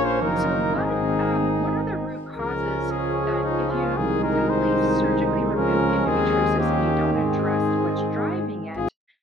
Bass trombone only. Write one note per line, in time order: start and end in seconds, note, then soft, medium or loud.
0.00 0.24 A#1 soft
0.23 0.78 F#1 soft
0.77 2.11 G#1 soft
2.37 3.99 C#2 soft
3.97 5.56 C2 soft
5.54 6.06 C#2 soft
6.07 7.12 D#2 medium
7.14 8.47 G#2 soft
8.77 8.89 G#1 soft